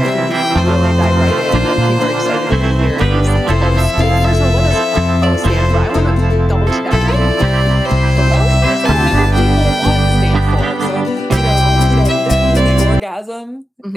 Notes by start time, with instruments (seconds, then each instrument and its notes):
Already playing: clean electric guitar C3 E3 G3 C4 E4
0.03 steel-string acoustic guitar C3 G3 C4 E4 G4
0.08 fiddle E5
0.29 clean electric guitar C3 E3, steel-string acoustic guitar G3 C4 E4 G4, fiddle G5
0.42 steel-string acoustic guitar C4 E4 G4
0.52 clean electric guitar F2 C3, fingered electric bass F2, steel-string acoustic guitar F3 A3 C4 F4
0.57 fiddle C5
0.66 steel-string acoustic guitar F3 A3 C4 F4
1.02 steel-string acoustic guitar F2 C3 F3 A3 C4 F4
1.27 clean electric guitar F2 C3, steel-string acoustic guitar F3 A3 C4 F4
1.39 steel-string acoustic guitar F3 A3 C4 F4
1.51 fingered electric bass A#1, steel-string acoustic guitar A#2 F3 A#3 D4 F4, clean electric guitar D3
1.75 fingered electric bass A#2, steel-string acoustic guitar F3 A#3 D4 F4
2.00 steel-string acoustic guitar A#2 F3 A#3 D4 F4
2.23 steel-string acoustic guitar F3 A#3 D4 F4
2.27 clean electric guitar A#2 D3
2.37 steel-string acoustic guitar A#3 D4 F4
2.47 clean electric guitar C3, steel-string acoustic guitar E3 A3 C4 A4
2.51 fingered electric bass C2, clean electric guitar E3 E4
2.60 steel-string acoustic guitar A3 C4 A4
2.98 fingered electric bass G1, steel-string acoustic guitar G2 D3 G3 B3 D4 G4, fiddle B4
3.22 steel-string acoustic guitar G3 B3 D4 G4
3.27 fiddle D5
3.35 steel-string acoustic guitar G3 B3 D4 G4
3.48 fingered electric bass F1, steel-string acoustic guitar F2 C3 F3 C4 E4 A4, tonewheel organ C5 E5 A5, fiddle C5
3.72 steel-string acoustic guitar F3 C4 E4 A4
3.77 fiddle E5
3.97 fingered electric bass F1, steel-string acoustic guitar F2 C3 F3 C4 E4 A4, fiddle F5
4.21 steel-string acoustic guitar F3 C4 E4 A4, fiddle E5
4.32 steel-string acoustic guitar F3 C4 E4 A4
4.71 steel-string acoustic guitar F3 C4 E4 A4
4.94 steel-string acoustic guitar F2 C3 F3 C4 E4 A4, fingered electric bass F2
5.19 steel-string acoustic guitar F3 C4 E4 A4, fiddle D5
5.33 steel-string acoustic guitar F3 C4 E4 A4
5.43 fingered electric bass F1, steel-string acoustic guitar F2 C3 F3 C4 E4 A4, fiddle C5
5.69 steel-string acoustic guitar F3 C4 E4 A4
5.94 fingered electric bass F1, steel-string acoustic guitar F2 C3 F3 C4 E4 A4
6.16 steel-string acoustic guitar F3 C4 E4 A4
6.30 steel-string acoustic guitar F3 C4 E4 A4
6.67 steel-string acoustic guitar F3 C4 E4 A4
6.91 fingered electric bass B1, steel-string acoustic guitar F2 C3 F3 C4 E4 A4, fiddle A4
7.14 steel-string acoustic guitar F3 C4 E4 A4, fiddle D5
7.28 steel-string acoustic guitar F3 C4 E4 A4
7.39 fingered electric bass C2, steel-string acoustic guitar C3 G3 C4 E4 G4, tonewheel organ G4 C6
7.66 steel-string acoustic guitar G3 C4 E4 G4
7.86 steel-string acoustic guitar C3 G3, fiddle C5
7.90 fingered electric bass C2, steel-string acoustic guitar C4 E4 G4
8.15 steel-string acoustic guitar G3 C4 E4 G4
8.27 steel-string acoustic guitar C4 E4 G4
8.34 fiddle E5
8.62 clean electric guitar C3 G4, steel-string acoustic guitar G3 C4 E4
8.67 steel-string acoustic guitar G4
8.85 fingered electric bass D2, steel-string acoustic guitar C3 G3 C4 E4 G4, fiddle A5
9.10 fingered electric bass G1, clean electric guitar G2 D3, steel-string acoustic guitar G3 B3 D4, tonewheel organ B4 D5 B5
9.14 steel-string acoustic guitar G4
9.24 steel-string acoustic guitar G3 B3 D4 G4
9.34 steel-string acoustic guitar G2 D3 G3 B3, fiddle G5
9.38 steel-string acoustic guitar D4 G4
9.62 steel-string acoustic guitar G3 B3 D4 G4
9.84 fingered electric bass G1, steel-string acoustic guitar G2 D3 G3 B3 D4 G4
10.09 steel-string acoustic guitar G3 B3 D4 G4
10.22 steel-string acoustic guitar G3 B3 D4 G4
10.34 clean electric guitar G2 D3 G3 B3 D4 G4
10.57 clean electric guitar D3, steel-string acoustic guitar G3 B3 D4 G4
10.61 clean electric guitar G2
10.82 steel-string acoustic guitar G2 D3 G3 B3 D4 G4
11.05 steel-string acoustic guitar G3 B3 D4 G4
11.17 steel-string acoustic guitar G3 B3 D4 G4
11.31 fingered electric bass C2, steel-string acoustic guitar C3 G3 C4 E4 G4, reed electric piano E4 G4 C5, tonewheel organ G4 C5 E5 C6, shaker
11.35 fiddle G5
11.57 shaker
11.67 steel-string acoustic guitar C4 E4 G4
11.79 steel-string acoustic guitar C3 G3 C4 E4 G4, shaker
12.05 fiddle E5, shaker
12.15 steel-string acoustic guitar C4 E4 G4
12.30 fingered electric bass C2, fiddle E5, shaker
12.42 steel-string acoustic guitar C4 E4 G4
12.53 steel-string acoustic guitar G3 C4 E4 G4, reed electric piano E4 G4 C5, fiddle D5, shaker
12.66 steel-string acoustic guitar C4 E4 G4
12.77 steel-string acoustic guitar C3 G3 C4 E4 G4, shaker